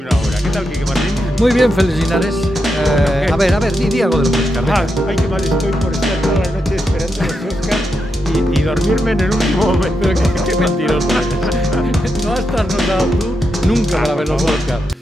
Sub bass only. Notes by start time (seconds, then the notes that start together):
0.11 G1
0.74 G1
1.38 A1
2.01 A1
2.86 G1
3.28 F1
3.49 G1
4.12 G1
4.76 A1
5.39 G1
6.66 F1
6.87 F1
7.50 F1
8.14 G1
8.77 G1
9.62 F1
10.04 C2
10.25 F1
10.88 F1
11.52 G1
12.15 F1
12.79 F1
13.63 G1
14.26 G1
14.90 A1